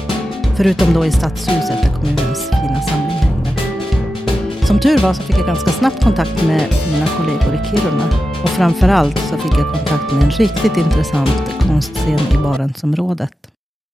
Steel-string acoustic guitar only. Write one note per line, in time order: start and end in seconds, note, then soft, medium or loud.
0.08 0.29 D3 medium
0.08 0.30 A3 medium
0.08 0.30 C4 medium
0.08 0.28 F#4 loud
0.30 0.44 C4 soft
0.30 0.43 F#4 medium
0.43 1.10 A2 medium
0.77 0.99 D3 medium
0.77 0.99 A3 medium
0.77 0.99 C4 medium
0.77 0.98 F#4 loud
1.00 1.13 C4 soft
1.00 1.12 F#4 medium
1.13 1.80 A2 medium
1.47 1.68 E3 medium
1.47 1.69 G3 medium
1.47 1.69 C#4 loud
1.47 1.68 E4 medium
1.69 1.83 C#4 soft
1.69 1.82 E4 medium
1.82 2.50 E2 medium
2.16 2.38 E3 medium
2.16 2.38 G3 medium
2.16 2.39 C#4 loud
2.16 2.38 E4 medium
2.39 2.53 C#4 soft
2.39 2.52 E4 medium
2.52 3.19 A2 medium
2.86 3.08 E3 medium
2.86 3.08 G3 medium
2.86 3.09 C#4 loud
2.86 3.08 E4 medium
3.09 3.23 C#4 soft
3.09 3.22 E4 medium
3.22 3.90 E2 medium
3.57 3.78 E3 medium
3.57 3.78 G3 loud
3.57 3.79 C#4 medium
3.57 3.76 E4 medium
3.78 3.92 C#4 soft
3.78 3.91 E4 medium
3.92 4.59 A2 medium
4.27 4.48 E3 loud
4.27 4.48 G3 medium
4.27 4.48 C#4 medium
4.27 4.48 E4 medium
4.49 4.63 C#4 medium
4.49 4.61 E4 medium
4.62 4.96 B2 medium
4.97 5.30 C#3 medium
5.32 5.65 D3 loud
5.66 5.87 D3 medium
5.66 5.88 A3 medium
5.66 5.88 C4 medium
5.66 5.87 F#4 medium
5.89 6.02 C4 soft
5.89 6.01 F#4 medium
6.02 6.69 A2 medium
6.36 6.57 E3 medium
6.36 6.58 G3 medium
6.36 6.58 C#4 medium
6.36 6.57 E4 medium
6.58 6.72 C#4 soft
6.58 6.71 E4 medium
6.72 7.04 D3 medium
7.06 7.40 D3 medium
7.06 7.40 A3 loud
7.06 7.41 C4 medium
7.06 7.41 F#4 medium
7.41 8.09 A2 medium
7.75 8.09 D3 medium
7.75 8.10 A3 medium
7.75 8.10 C4 loud
7.75 8.11 F#4 medium
8.12 8.45 D3 loud
8.46 8.67 D3 medium
8.46 8.67 A3 loud
8.46 8.68 C4 loud
8.46 8.66 F#4 medium
8.68 8.82 C4 soft
8.68 8.80 F#4 medium
8.82 9.49 A2 medium
9.16 9.37 D3 medium
9.16 9.38 A3 loud
9.16 9.38 C4 loud
9.16 9.37 F#4 medium
9.38 9.52 C4 soft
9.38 9.51 F#4 medium
9.52 9.85 D3 loud
9.86 10.20 D3 medium
9.86 10.20 A3 medium
9.86 10.20 C4 loud
9.86 10.21 F#4 loud
10.21 10.89 A2 medium
10.55 10.89 D3 loud
10.55 10.90 A3 medium
10.55 10.90 C4 loud
10.55 10.91 F#4 medium
10.91 11.24 D3 medium
11.25 11.47 D3 medium
11.25 11.47 A3 medium
11.25 11.47 C4 loud
11.25 11.46 F#4 loud
11.47 11.61 C4 soft
11.47 11.60 F#4 medium
11.60 11.94 E3 medium
11.96 12.30 F#3 medium
12.31 12.57 G3 loud